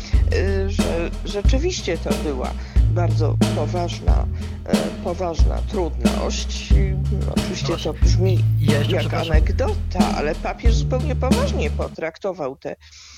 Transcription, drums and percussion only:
0.13 kick medium
0.13 snare soft
0.30 snare soft
0.46 snare soft
0.79 snare loud
0.79 hi-hat pedal medium
1.12 snare soft
1.28 snare soft
1.45 kick loud
1.45 snare soft
1.78 snare soft
1.94 snare soft
2.10 snare loud
2.10 hi-hat pedal medium
2.43 snare soft
2.76 kick medium
2.76 snare soft
3.09 snare soft
3.41 snare loud
3.41 hi-hat pedal medium
3.74 snare soft
3.91 snare soft
4.08 kick medium
4.08 snare soft
4.40 snare soft
4.73 snare loud
4.73 hi-hat pedal medium
5.06 snare soft
5.39 kick loud
5.39 snare soft
5.56 snare soft
5.72 snare soft
6.05 snare loud
6.05 hi-hat pedal medium
6.38 snare soft
6.54 snare soft
6.71 kick loud
6.71 snare soft
7.04 snare soft
7.20 snare soft
7.36 snare loud
7.36 hi-hat pedal medium
7.69 snare soft
8.02 kick loud
8.02 snare soft
8.35 snare soft
8.68 snare loud
8.68 hi-hat pedal medium
9.01 snare soft
9.17 snare soft
9.34 kick loud
9.34 snare soft
9.66 snare soft
9.99 snare loud
9.99 hi-hat pedal medium
10.32 snare soft
10.65 kick loud
10.65 snare soft
10.98 snare soft
11.31 snare loud
11.31 hi-hat pedal medium
11.64 snare soft
11.81 snare soft

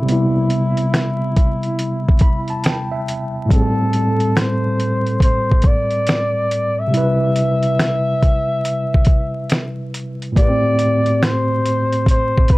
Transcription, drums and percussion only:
0.09 closed hi-hat medium
0.50 closed hi-hat medium
0.77 closed hi-hat soft
0.94 finger snap medium
0.94 snare loud
0.94 closed hi-hat medium
1.36 kick medium
1.36 closed hi-hat medium
1.63 closed hi-hat soft
1.79 closed hi-hat medium
2.09 kick medium
2.19 kick loud
2.19 closed hi-hat medium
2.48 closed hi-hat soft
2.64 finger snap medium
2.64 snare loud
2.64 closed hi-hat loud
3.08 closed hi-hat medium
3.51 kick loud
3.51 closed hi-hat medium
3.93 closed hi-hat medium
4.20 closed hi-hat soft
4.37 finger snap loud
4.37 snare loud
4.37 closed hi-hat medium
4.80 closed hi-hat medium
5.07 closed hi-hat soft
5.20 kick medium
5.20 closed hi-hat medium
5.52 kick medium
5.62 kick loud
5.62 closed hi-hat medium
5.91 closed hi-hat soft
6.07 finger snap loud
6.07 snare loud
6.07 closed hi-hat medium
6.51 closed hi-hat medium
6.94 closed hi-hat medium
7.36 closed hi-hat medium
7.63 closed hi-hat soft
7.79 finger snap loud
7.79 snare loud
7.79 closed hi-hat medium
8.22 kick loud
8.22 closed hi-hat medium
8.65 closed hi-hat medium
8.94 kick medium
9.05 kick medium
9.05 closed hi-hat medium
9.50 finger snap medium
9.50 snare loud
9.50 closed hi-hat medium
9.94 closed hi-hat medium
10.22 closed hi-hat soft
10.36 kick loud
10.36 closed hi-hat medium
10.79 closed hi-hat medium
11.06 closed hi-hat soft
11.23 finger snap medium
11.23 snare loud
11.23 closed hi-hat medium
11.65 closed hi-hat medium
11.92 closed hi-hat soft
12.06 kick medium
12.06 closed hi-hat medium
12.38 kick medium
12.48 kick medium
12.48 closed hi-hat medium

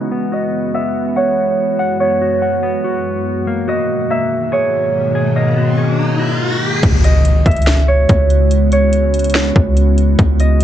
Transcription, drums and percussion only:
6.83 kick loud
6.83 closed hi-hat medium
6.83 crash medium
7.04 closed hi-hat medium
7.25 closed hi-hat medium
7.46 kick loud
7.46 closed hi-hat medium
7.51 closed hi-hat medium
7.57 closed hi-hat medium
7.62 closed hi-hat medium
7.67 snare loud
8.09 kick medium
8.09 closed hi-hat medium
8.30 closed hi-hat medium
8.51 closed hi-hat medium
8.72 closed hi-hat medium
8.93 closed hi-hat medium
9.14 closed hi-hat medium
9.19 closed hi-hat medium
9.24 closed hi-hat medium
9.30 closed hi-hat medium
9.35 snare loud
9.56 kick medium
9.77 closed hi-hat medium
9.98 closed hi-hat medium
10.19 kick loud
10.19 closed hi-hat medium
10.40 closed hi-hat medium
10.61 closed hi-hat medium

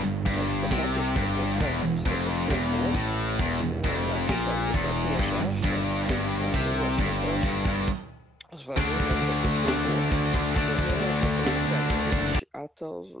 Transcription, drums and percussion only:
0.26 kick loud
0.26 china medium
0.71 kick loud
0.71 snare loud
0.71 china medium
1.16 kick loud
1.16 china medium
1.61 kick medium
1.61 china medium
2.06 kick loud
2.06 china medium
2.50 kick loud
2.50 snare loud
2.50 china medium
2.95 kick loud
2.95 china medium
3.39 kick loud
3.39 china medium
3.84 kick loud
3.84 china medium
4.29 kick loud
4.29 snare loud
4.29 china medium
4.74 kick loud
4.74 china medium
5.19 kick loud
5.19 china medium
5.64 kick loud
5.64 china medium
6.09 kick loud
6.09 snare loud
6.09 china medium
6.54 kick loud
6.54 china soft
6.99 kick medium
6.99 china soft
7.43 kick loud
7.43 china medium
7.65 kick loud
7.88 kick loud
7.88 crash medium
8.77 kick loud
8.77 crash loud
8.77 china medium
9.00 kick medium
9.11 kick medium
9.22 china medium
9.45 kick medium
9.68 snare loud
9.68 china medium
10.12 kick medium
10.12 china medium
10.34 kick medium
10.56 kick loud
10.56 china medium
10.79 kick medium
10.90 kick medium
11.01 china medium
11.23 kick medium
11.46 snare loud
11.46 china medium
11.90 kick medium
11.90 china medium
12.12 kick medium
12.35 kick loud
12.35 china medium

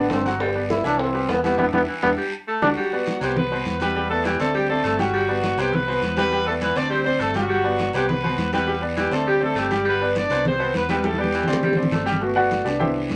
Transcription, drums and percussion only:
0.10 high bongo medium
0.10 low bongo medium
0.10 high conga medium
0.10 short guiro medium
0.25 high bongo soft
0.25 high conga medium
0.25 short guiro medium
0.40 high bongo medium
0.40 high conga soft
0.40 long guiro medium
0.55 high conga soft
0.70 high bongo medium
0.70 high conga medium
0.70 short guiro medium
0.84 high conga soft
0.84 short guiro medium
0.99 high bongo medium
0.99 high conga soft
0.99 long guiro medium
1.15 high conga soft
1.29 high bongo medium
1.29 low bongo medium
1.29 high conga medium
1.29 short guiro medium
1.44 high conga medium
1.44 short guiro medium
1.58 low bongo loud
1.58 high conga loud
1.58 long guiro loud
1.73 low bongo loud
1.73 high conga loud
1.73 long guiro loud
2.02 low bongo loud
2.02 high conga loud
2.02 long guiro loud
2.62 low bongo loud
2.62 high conga loud
2.62 long guiro medium
2.76 cowbell loud
2.76 high conga soft
2.76 long guiro medium
2.92 high conga soft
3.06 cowbell medium
3.06 high conga medium
3.06 short guiro medium
3.21 short guiro medium
3.36 cowbell loud
3.36 high conga soft
3.36 low conga medium
3.36 long guiro medium
3.51 high conga soft
3.65 cowbell medium
3.65 high conga medium
3.65 short guiro medium
3.80 cowbell medium
3.80 high conga medium
3.80 short guiro medium
3.95 cowbell loud
3.95 high conga soft
3.95 long guiro medium
4.11 high conga soft
4.25 cowbell medium
4.25 high conga medium
4.25 short guiro medium
4.40 high conga soft
4.40 short guiro medium
4.54 cowbell loud
4.54 high conga soft
4.54 long guiro medium
4.70 high conga soft
4.84 cowbell medium
4.84 high conga soft
4.84 short guiro medium
4.99 cowbell medium
4.99 high conga medium
4.99 short guiro medium
5.14 cowbell loud
5.14 high conga soft
5.14 long guiro medium
5.29 high conga soft
5.44 cowbell medium
5.44 high conga medium
5.44 short guiro medium
5.58 short guiro medium
5.72 cowbell loud
5.72 high conga soft
5.72 low conga medium
5.72 long guiro medium
5.88 high conga soft
6.02 cowbell medium
6.02 high conga medium
6.02 short guiro medium
6.17 cowbell medium
6.17 high conga medium
6.17 short guiro medium
6.32 cowbell loud
6.32 high conga soft
6.32 long guiro medium
6.47 high conga soft
6.61 cowbell medium
6.61 high conga medium
6.61 short guiro medium
6.76 high conga soft
6.76 short guiro medium
6.91 cowbell loud
6.91 high conga soft
6.91 long guiro medium
7.06 high conga soft
7.20 cowbell medium
7.20 high conga soft
7.20 short guiro medium
7.34 cowbell medium
7.34 high conga medium
7.34 short guiro medium
7.49 cowbell loud
7.49 high conga soft
7.49 long guiro medium
7.65 high conga soft
7.79 cowbell medium
7.79 high conga medium
7.79 short guiro medium
7.93 short guiro medium
8.09 cowbell loud
8.09 high conga soft
8.09 low conga medium
8.09 long guiro medium
8.24 high conga soft
8.24 low conga medium
8.38 cowbell medium
8.38 high conga medium
8.38 short guiro medium
8.53 cowbell medium
8.53 high conga medium
8.53 short guiro medium
8.67 cowbell loud
8.67 high conga soft
8.67 long guiro medium
8.83 high conga soft
8.97 cowbell medium
8.97 high conga medium
8.97 short guiro medium
9.12 high conga soft
9.12 short guiro medium
9.26 cowbell loud
9.26 high conga soft
9.26 long guiro medium
9.42 high conga soft
9.56 cowbell medium
9.56 high conga soft
9.56 short guiro medium
9.71 cowbell medium
9.71 high conga medium
9.71 short guiro medium
9.85 cowbell loud
9.85 high conga soft
9.85 long guiro medium
10.01 high conga soft
10.15 cowbell medium
10.15 high conga loud
10.15 short guiro medium
10.30 short guiro medium
10.45 cowbell loud
10.45 high conga soft
10.45 low conga medium
10.45 long guiro medium
10.60 high conga soft
10.74 cowbell medium
10.74 high conga medium
10.74 short guiro medium
10.89 cowbell medium
10.89 high conga medium
10.89 short guiro medium
11.03 cowbell loud
11.03 high conga medium
11.03 long guiro medium
11.14 high conga medium
11.24 high conga loud
11.33 cowbell medium
11.33 short guiro medium
11.43 low conga medium
11.48 short guiro medium
11.53 low conga medium
11.62 cowbell loud
11.62 low conga medium
11.62 long guiro medium
11.73 low conga medium
11.82 low conga medium
11.91 cowbell medium
11.91 low conga medium
11.91 short guiro medium
12.06 cowbell medium
12.06 short guiro medium
12.12 low conga medium
12.21 high conga soft
12.21 long guiro medium
12.36 high conga soft
12.51 high conga medium
12.51 short guiro medium
12.66 short guiro medium
12.80 high conga soft
12.80 low conga medium
12.80 long guiro medium
12.96 high conga soft
13.09 high conga medium
13.09 short guiro medium

